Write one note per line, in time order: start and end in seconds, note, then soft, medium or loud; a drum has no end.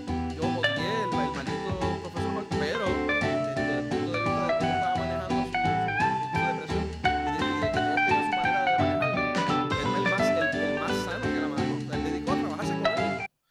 0.07 0.41 E2 medium
0.07 0.29 E3 medium
0.07 0.29 B3 medium
0.07 0.30 E4 medium
0.07 0.30 G4 medium
0.07 kick soft
0.07 ride medium
0.30 ride medium
0.42 0.76 A1 medium
0.42 0.53 E3 medium
0.42 0.54 B3 medium
0.42 0.54 E4 medium
0.42 0.54 G4 medium
0.42 kick soft
0.42 hi-hat pedal medium
0.42 ride medium
0.64 0.76 D5 medium
0.64 ride medium
0.76 1.11 B1 medium
0.76 0.99 E3 medium
0.76 0.99 B3 medium
0.76 0.99 E4 medium
0.76 0.99 G4 medium
0.76 1.31 B4 medium
0.76 kick soft
0.76 ride medium
1.12 1.46 D2 medium
1.12 1.23 E3 medium
1.12 1.24 B3 medium
1.12 1.24 E4 medium
1.12 1.24 G4 medium
1.12 kick soft
1.12 hi-hat pedal medium
1.12 ride medium
1.35 snare soft
1.35 ride medium
1.46 1.81 E2 medium
1.46 1.68 E3 medium
1.46 1.68 G3 medium
1.46 1.69 C4 medium
1.46 1.69 E4 medium
1.46 1.69 A4 medium
1.46 kick soft
1.46 snare soft
1.46 ride medium
1.69 kick medium
1.80 2.15 F2 medium
1.80 1.92 E3 medium
1.80 1.93 G3 medium
1.80 1.93 C4 medium
1.80 1.93 E4 medium
1.80 1.93 A4 medium
1.80 kick soft
1.80 hi-hat pedal medium
1.80 ride medium
2.05 ride medium
2.15 2.37 F#2 medium
2.15 2.38 E3 medium
2.15 2.38 G3 medium
2.15 2.38 C4 medium
2.15 2.38 E4 medium
2.15 2.38 A4 medium
2.15 kick soft
2.15 ride medium
2.40 muted upright bass stroke soft
2.51 2.85 E2 medium
2.51 2.62 E3 medium
2.51 2.62 G3 medium
2.51 2.63 C4 medium
2.51 2.63 E4 medium
2.51 2.63 A4 medium
2.51 kick soft
2.51 hi-hat pedal medium
2.51 ride medium
2.75 3.07 C5 medium
2.85 3.20 D2 medium
2.85 3.07 D3 medium
2.85 3.08 A3 medium
2.85 3.08 C4 medium
2.85 3.08 F#4 medium
2.85 3.08 A4 medium
2.85 kick soft
2.85 ride medium
3.09 3.21 D5 medium
3.21 3.55 C2 medium
3.21 3.33 D3 medium
3.21 3.32 A3 medium
3.21 3.33 C4 medium
3.21 3.33 F#4 medium
3.21 3.33 A4 medium
3.21 3.54 E5 medium
3.21 kick soft
3.21 hi-hat pedal medium
3.21 ride medium
3.44 ride medium
3.56 3.90 B1 medium
3.56 3.78 D3 medium
3.56 3.78 A3 medium
3.56 3.78 C4 medium
3.56 3.78 F#4 medium
3.56 3.78 A4 medium
3.56 3.78 D5 medium
3.56 kick soft
3.56 ride medium
3.91 4.25 A1 medium
3.91 4.02 D3 medium
3.91 4.02 A3 medium
3.91 4.02 C4 medium
3.91 4.03 F#4 medium
3.91 4.03 A4 medium
3.91 kick soft
3.91 hi-hat pedal medium
3.91 ride medium
4.14 4.46 D5 medium
4.14 ride soft
4.25 4.60 G1 medium
4.25 4.47 E3 medium
4.25 4.47 B3 medium
4.25 4.47 E4 medium
4.25 4.48 G4 medium
4.25 kick soft
4.25 ride medium
4.49 4.60 E5 medium
4.60 4.82 F#1 medium
4.60 4.72 E3 medium
4.60 4.72 B3 medium
4.60 4.72 E4 medium
4.60 4.72 G4 medium
4.60 kick soft
4.60 hi-hat pedal medium
4.60 ride medium
4.64 4.97 F#5 medium
4.83 muted upright bass stroke soft
4.83 ride medium
4.95 5.29 E1 medium
4.95 5.17 E3 medium
4.95 5.17 B3 medium
4.95 5.17 E4 medium
4.95 5.17 G4 medium
4.95 5.19 E5 medium
4.95 kick soft
4.95 ride medium
5.29 5.64 G1 medium
5.29 5.41 E3 medium
5.29 5.41 B3 medium
5.29 5.41 E4 medium
5.29 5.42 G4 medium
5.29 kick soft
5.29 hi-hat pedal medium
5.29 ride medium
5.53 5.86 F#5 medium
5.53 ride soft
5.63 5.99 A1 medium
5.63 5.86 E3 medium
5.63 5.86 G3 medium
5.63 5.86 C4 medium
5.63 5.87 E4 medium
5.63 5.87 A4 medium
5.63 kick soft
5.63 ride medium
5.88 6.01 G5 loud
5.99 6.34 C2 medium
5.99 6.11 E3 medium
5.99 6.11 G3 medium
5.99 6.11 C4 medium
5.99 6.12 E4 medium
5.99 6.12 A4 medium
5.99 6.35 A5 loud
5.99 kick soft
5.99 hi-hat pedal medium
5.99 ride medium
6.23 ride soft
6.33 6.69 G2 medium
6.33 6.56 E3 medium
6.33 6.56 G3 medium
6.33 6.56 C4 medium
6.33 6.56 E4 medium
6.33 6.56 A4 medium
6.33 6.49 G5 medium
6.33 kick soft
6.33 ride medium
6.68 7.04 D#2 loud
6.68 6.81 E3 medium
6.68 6.81 G3 medium
6.68 6.81 C4 medium
6.68 6.81 E4 medium
6.68 6.81 A4 medium
6.68 kick soft
6.68 hi-hat pedal medium
6.68 ride medium
6.93 ride soft
7.03 7.38 D2 medium
7.03 7.26 D3 medium
7.03 7.26 A3 medium
7.03 7.26 C4 medium
7.03 7.26 F#4 medium
7.03 7.26 A4 medium
7.03 7.27 F#5 medium
7.03 kick soft
7.03 ride medium
7.27 7.39 A4 soft
7.38 7.73 F#2 medium
7.38 7.50 D3 medium
7.38 7.50 A3 medium
7.38 7.50 C4 medium
7.38 7.50 F#4 medium
7.38 7.51 A4 medium
7.38 kick soft
7.38 hi-hat pedal medium
7.38 ride medium
7.42 7.62 C5 medium
7.62 7.74 E5 medium
7.62 kick medium
7.62 ride medium
7.73 8.08 A2 medium
7.73 7.95 D3 medium
7.73 7.96 A3 medium
7.73 7.96 C4 medium
7.73 7.96 F#4 medium
7.73 7.96 A4 medium
7.73 7.97 F#5 medium
7.73 kick soft
7.73 ride medium
7.97 8.09 G5 loud
8.07 8.30 G#2 medium
8.07 8.20 D3 medium
8.07 8.20 A3 medium
8.07 8.20 C4 medium
8.07 8.20 F#4 medium
8.07 8.20 A4 medium
8.07 8.32 A5 loud
8.07 kick soft
8.07 hi-hat pedal medium
8.07 ride medium
8.32 8.44 F#5 loud
8.32 muted upright bass stroke soft
8.32 ride medium
8.43 8.78 G2 medium
8.43 8.65 D3 medium
8.43 8.66 F#3 medium
8.43 8.66 B3 medium
8.43 8.66 D4 medium
8.43 8.66 G4 medium
8.43 8.66 G5 medium
8.43 kick soft
8.43 ride medium
8.67 8.79 F#5 medium
8.78 9.00 F#2 medium
8.78 8.90 D3 medium
8.78 8.90 F#3 medium
8.78 8.90 B3 medium
8.78 8.90 D4 medium
8.78 8.91 G4 medium
8.78 9.01 E5 medium
8.78 hi-hat pedal medium
8.78 mid tom medium
9.01 9.14 D#5 medium
9.01 muted upright bass stroke soft
9.01 mid tom medium
9.13 9.47 D2 medium
9.13 9.35 D3 medium
9.13 9.35 F#3 medium
9.13 9.36 B3 medium
9.13 9.36 D4 medium
9.13 9.36 G4 medium
9.13 high tom medium
9.17 9.37 D5 medium
9.36 9.49 B4 medium
9.36 snare loud
9.48 9.82 C2 medium
9.48 9.60 D3 medium
9.48 9.60 F#3 medium
9.48 9.60 B3 medium
9.48 9.60 D4 medium
9.48 9.60 G4 medium
9.48 9.71 A4 medium
9.48 snare medium
9.48 hi-hat pedal medium
9.70 9.83 C5 medium
9.70 kick medium
9.70 crash medium
9.83 10.17 B1 medium
9.83 10.05 G3 medium
9.83 10.06 B3 medium
9.83 10.06 D4 medium
9.83 10.06 A4 medium
9.83 10.07 B4 medium
9.83 kick soft
9.94 snare soft
10.06 10.18 D5 medium
10.06 snare soft
10.17 10.52 F#1 medium
10.17 10.30 G3 medium
10.17 10.30 B3 medium
10.17 10.30 D4 medium
10.17 10.30 A4 medium
10.17 10.41 E5 medium
10.17 kick soft
10.17 hi-hat pedal medium
10.17 ride medium
10.41 10.53 C#5 medium
10.41 ride soft
10.52 10.87 G1 medium
10.52 10.75 G3 medium
10.52 10.75 B3 medium
10.52 10.75 D4 medium
10.52 10.75 A4 medium
10.52 10.75 D5 medium
10.52 kick soft
10.52 ride medium
10.77 10.88 G4 medium
10.87 11.22 A1 medium
10.87 10.99 G3 medium
10.87 10.99 B3 medium
10.87 11.00 D4 medium
10.87 11.00 A4 medium
10.87 11.11 B4 medium
10.87 kick soft
10.87 hi-hat pedal medium
10.87 ride medium
11.11 11.44 C5 medium
11.11 ride soft
11.22 11.57 D2 medium
11.22 11.45 D3 medium
11.22 11.45 A3 medium
11.22 11.45 C4 medium
11.22 11.45 F#4 medium
11.22 11.45 A4 medium
11.22 kick soft
11.22 ride medium
11.56 11.92 C2 medium
11.56 11.69 D3 medium
11.56 11.69 A3 medium
11.56 11.69 C4 medium
11.56 11.70 F#4 medium
11.56 11.70 A4 medium
11.56 kick soft
11.56 hi-hat pedal medium
11.56 ride medium
11.80 ride medium
11.92 12.27 D2 medium
11.92 12.14 D3 medium
11.92 12.15 A3 medium
11.92 12.15 C4 medium
11.92 12.15 F#4 medium
11.92 12.15 A4 medium
11.92 kick soft
11.92 ride medium
12.27 12.62 F#2 medium
12.27 12.39 D3 medium
12.27 12.39 A3 medium
12.27 12.39 C4 medium
12.27 12.40 F#4 medium
12.27 12.40 A4 medium
12.27 kick soft
12.27 hi-hat pedal medium
12.27 ride medium
12.50 ride medium
12.61 12.96 A2 medium
12.61 12.84 E3 medium
12.61 12.84 G3 medium
12.61 12.84 C#4 medium
12.61 12.84 E4 medium
12.61 12.85 A4 medium
12.61 kick soft
12.61 ride medium
12.85 12.97 E5 medium
12.95 13.19 G2 medium
12.95 13.08 E3 medium
12.95 13.08 G3 medium
12.95 13.09 C#4 medium
12.95 13.09 E4 medium
12.95 13.09 A4 medium
12.95 13.20 F5 medium
12.95 kick soft
12.95 hi-hat pedal medium
12.95 ride medium
13.20 13.27 G5 medium
13.20 muted upright bass stroke soft